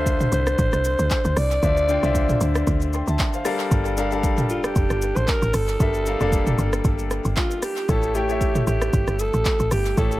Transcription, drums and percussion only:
0.06 kick medium
0.06 shaker medium
0.21 mid tom medium
0.21 shaker medium
0.32 shaker medium
0.47 cross-stick loud
0.47 shaker medium
0.58 kick loud
0.58 shaker medium
0.73 cross-stick medium
0.73 shaker medium
0.84 shaker medium
0.99 shaker medium
1.10 kick medium
1.10 clap loud
1.10 shaker medium
1.25 shaker medium
1.37 cross-stick medium
1.37 open hi-hat medium
1.37 shaker loud
1.51 shaker medium
1.63 kick loud
1.63 shaker medium
1.77 shaker medium
1.89 shaker loud
2.03 shaker medium
2.15 kick medium
2.15 shaker medium
2.29 mid tom medium
2.29 shaker medium
2.41 shaker medium
2.55 cross-stick loud
2.55 shaker medium
2.67 kick loud
2.67 shaker medium
2.82 shaker soft
2.93 shaker medium
3.08 shaker medium
3.19 kick medium
3.19 clap loud
3.19 shaker medium
3.34 shaker medium
3.45 cross-stick medium
3.45 open hi-hat medium
3.45 shaker loud
3.60 shaker medium
3.71 kick loud
3.71 shaker medium
3.85 shaker medium
3.97 shaker medium
4.12 shaker medium
4.23 kick medium
4.23 shaker medium
4.38 mid tom medium
4.38 shaker medium
4.49 shaker medium
4.64 cross-stick loud
4.64 shaker medium
4.76 kick loud
4.76 shaker medium
4.90 cross-stick medium
4.90 shaker soft
5.02 shaker medium
5.16 shaker medium
5.28 kick medium
5.28 clap loud
5.28 shaker medium
5.42 shaker medium
5.54 cross-stick medium
5.54 open hi-hat medium
5.54 shaker loud
5.68 shaker medium
5.80 kick loud
5.80 shaker medium
5.94 shaker medium
6.06 shaker medium
6.21 shaker medium
6.32 kick medium
6.32 shaker medium
6.47 mid tom medium
6.47 shaker medium
6.58 shaker medium
6.73 cross-stick loud
6.73 shaker medium
6.84 kick loud
6.84 shaker medium
6.99 shaker soft
7.11 cross-stick medium
7.11 shaker medium
7.25 shaker medium
7.37 kick medium
7.37 clap loud
7.37 shaker medium
7.51 shaker medium
7.62 cross-stick medium
7.62 open hi-hat medium
7.62 shaker loud
7.77 shaker medium
7.89 kick loud
7.89 shaker medium
8.03 shaker medium
8.15 shaker medium
8.29 shaker medium
8.41 kick medium
8.41 shaker medium
8.55 mid tom loud
8.55 shaker medium
8.67 shaker medium
8.82 cross-stick loud
8.82 shaker medium
8.93 kick loud
8.93 shaker medium
9.08 cross-stick medium
9.08 shaker soft
9.19 shaker medium
9.34 shaker medium
9.45 kick medium
9.45 clap loud
9.45 shaker medium
9.60 shaker medium
9.71 cross-stick medium
9.71 open hi-hat medium
9.71 shaker loud
9.86 shaker medium
9.97 kick loud
9.97 shaker medium
10.12 shaker medium

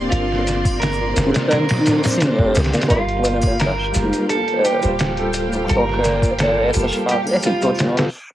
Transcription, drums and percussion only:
0.12 closed hi-hat medium
0.12 maracas soft
0.32 snare soft
0.47 snare medium
0.47 closed hi-hat medium
0.47 maracas medium
0.65 kick loud
0.65 triangle medium
0.65 maracas medium
0.82 snare loud
0.82 closed hi-hat medium
0.82 maracas soft
1.16 snare loud
1.16 closed hi-hat medium
1.16 maracas medium
1.34 snare loud
1.34 closed hi-hat medium
1.34 maracas soft
1.51 snare loud
1.51 closed hi-hat medium
1.51 maracas soft
1.69 snare loud
1.69 closed hi-hat medium
1.69 triangle medium
1.86 snare loud
1.86 closed hi-hat medium
1.86 maracas medium
2.04 snare loud
2.04 closed hi-hat medium
2.04 maracas medium
2.20 snare loud
2.20 closed hi-hat medium
2.20 maracas soft
2.39 kick loud
2.55 snare medium
2.55 closed hi-hat medium
2.55 triangle medium
2.55 maracas medium
2.64 snare medium
2.64 closed hi-hat medium
2.73 snare medium
2.73 closed hi-hat medium
2.73 maracas medium
2.81 snare medium
2.81 closed hi-hat medium
2.90 kick loud
2.90 closed hi-hat medium
2.90 maracas soft
3.09 closed hi-hat soft
3.24 closed hi-hat medium
3.24 maracas medium
3.42 kick loud
3.42 triangle medium
3.42 maracas medium
3.59 snare loud
3.59 closed hi-hat medium
3.59 maracas soft
3.94 snare soft
3.94 closed hi-hat medium
3.94 maracas loud
4.13 closed hi-hat soft
4.13 maracas soft
4.29 closed hi-hat medium
4.29 maracas soft
4.48 closed hi-hat soft
4.65 closed hi-hat medium
4.65 maracas medium
4.82 closed hi-hat soft
4.82 maracas soft
4.99 snare loud
4.99 closed hi-hat medium
4.99 maracas soft
5.17 closed hi-hat soft
5.33 closed hi-hat medium
5.33 maracas medium
5.53 maracas soft
5.69 closed hi-hat medium
5.69 maracas soft
5.89 snare soft
6.04 snare medium
6.04 closed hi-hat medium
6.04 maracas medium
6.22 kick loud
6.22 maracas medium
6.39 snare loud
6.39 closed hi-hat loud
6.39 maracas soft
6.74 closed hi-hat medium
6.74 maracas medium
6.92 maracas medium
7.09 closed hi-hat medium
7.09 maracas soft
7.27 triangle medium
7.43 closed hi-hat medium
7.43 maracas loud
7.62 closed hi-hat soft
7.62 maracas medium
7.79 snare loud
7.79 closed hi-hat medium
7.79 maracas soft
7.97 snare loud
7.97 closed hi-hat medium

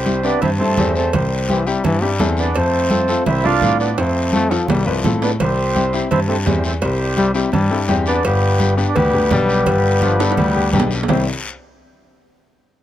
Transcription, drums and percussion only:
0.06 high conga medium
0.06 short guiro medium
0.23 short guiro medium
0.42 cowbell medium
0.42 high conga soft
0.42 low conga medium
0.42 long guiro medium
0.77 high conga medium
0.77 low conga medium
0.77 short guiro medium
0.96 short guiro medium
1.13 cowbell loud
1.13 high conga soft
1.13 low conga medium
1.13 long guiro medium
1.49 high conga medium
1.49 short guiro medium
1.67 short guiro medium
1.84 cowbell medium
1.84 high conga soft
1.84 low conga medium
1.84 long guiro medium
2.19 high conga medium
2.19 low timbale medium
2.19 short guiro medium
2.37 short guiro medium
2.55 cowbell medium
2.55 high conga soft
2.55 long guiro medium
2.90 high conga medium
2.90 short guiro medium
3.08 short guiro medium
3.26 cowbell medium
3.26 high conga soft
3.26 low conga medium
3.26 long guiro medium
3.62 high conga medium
3.62 low conga medium
3.62 short guiro medium
3.80 short guiro medium
3.98 cowbell medium
3.98 high conga soft
3.98 high timbale medium
3.98 long guiro medium
4.33 high conga medium
4.33 short guiro medium
4.51 high timbale medium
4.51 short guiro medium
4.68 cowbell medium
4.68 high conga soft
4.68 low conga medium
4.68 low timbale medium
4.68 long guiro medium
5.04 high conga medium
5.04 low conga medium
5.04 low timbale medium
5.04 short guiro medium
5.22 low timbale medium
5.22 short guiro medium
5.40 cowbell medium
5.40 high conga soft
5.40 low conga medium
5.40 long guiro medium
5.75 high conga medium
5.75 short guiro medium
5.93 short guiro medium
6.11 cowbell medium
6.11 high conga soft
6.11 low conga medium
6.11 long guiro medium
6.46 high conga medium
6.46 low conga medium
6.46 low timbale medium
6.46 short guiro medium
6.64 short guiro medium
6.82 cowbell medium
6.82 long guiro medium
7.17 high conga medium
7.17 short guiro medium
7.34 short guiro medium
7.52 cowbell medium
7.52 high conga soft
7.52 low conga medium
7.52 long guiro medium
7.88 high conga medium
7.88 short guiro medium
8.06 short guiro medium
8.23 cowbell loud
8.23 high conga soft
8.23 long guiro medium
8.60 high conga medium
8.60 short guiro medium
8.78 short guiro medium
8.96 cowbell medium
8.96 high conga soft
8.96 low conga medium
8.96 long guiro medium
9.31 high conga medium
9.31 low conga medium
9.31 low timbale medium
9.31 short guiro medium
9.49 short guiro medium
9.66 cowbell loud
9.66 high conga soft
9.66 low conga medium
9.66 long guiro medium
10.02 high conga medium
10.02 short guiro medium
10.20 high timbale medium
10.20 short guiro medium
10.32 high timbale medium
10.37 cowbell medium
10.37 high conga soft
10.37 low conga medium
10.37 long guiro medium
10.73 high conga medium
10.73 low conga medium
10.73 short guiro medium
10.80 low timbale medium
10.91 short guiro medium
11.03 low timbale medium
11.08 low conga loud
11.08 low timbale loud
11.08 long guiro medium

